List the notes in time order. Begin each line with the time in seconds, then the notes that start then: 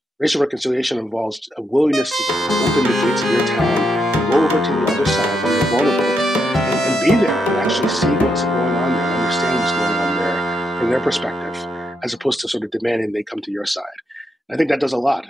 1.93 D#5
2.11 C5
2.29 F2, high bongo, high conga, high timbale
2.48 G#3 G#4 C5, high bongo, high conga
2.66 high bongo, high conga, high timbale
2.85 C3 G#3 G#4 C5, high timbale
3.03 A#4, high bongo, high conga
3.21 G#3 G#4 C5, high bongo, high conga, high timbale
3.39 A#2, high bongo, low bongo, high conga, high timbale
3.58 F3 F4 G4 F5, high bongo, high conga
3.77 F3 F4 F5, high bongo, high conga, high timbale
3.95 F4, high bongo, high conga
4.14 G#3 G#4 A#4, high bongo, high conga, high timbale
4.32 F2, high conga, high timbale
4.50 F3 F4 F5, high bongo, high conga, high timbale
4.69 G#3 G#4 A#4, high conga
4.87 G2 C#5, high bongo, low bongo, high conga, high timbale, low timbale
5.05 G3 G4 B4 G5, high bongo, high conga, high timbale
5.24 high bongo, high conga, high timbale
5.43 B3 B4 D5, high bongo, high conga
5.61 high bongo, high conga, high timbale
5.79 G3 B3 G4 B4 D5, high timbale
5.99 B4, high bongo, high conga
6.17 B3 B4 D5, high bongo, high conga, high timbale
6.35 C3, high bongo, low bongo, high conga, high timbale, low timbale
6.54 G3 G4 E5 G5, high bongo, high conga
6.72 G3 G4 G5, high bongo, high conga, high timbale
6.91 high bongo, high conga
7.09 A#3 A#4 C5, high bongo, high conga, high timbale
7.28 G2, high conga, high timbale
7.46 G3 G4 G5, high bongo, high conga, low timbale
7.65 A#3 A#4 C5, high conga, low timbale
7.83 F2, high bongo, low bongo, high conga, low timbale
8.02 F3 F4 F5, high bongo, high conga, low timbale
8.20 F2 F3 C4 D#4 F4 G#4 C5 F5, low bongo, low conga, low timbale